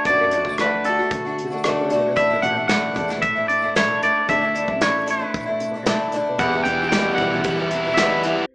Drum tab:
HH |x-x-x-x-x-x-x-x-|x-x-x-x-x-x-x-x-|x-x-x-x-x-x-x-x-|x-x-x-x-x-x-x-x-|
SD |----r-------r---|----o--o----o---|----o-------o---|----o-------o---|
BD |o--o----o-------|o-----o-o-------|o--o----o-------|o-----o-o-------|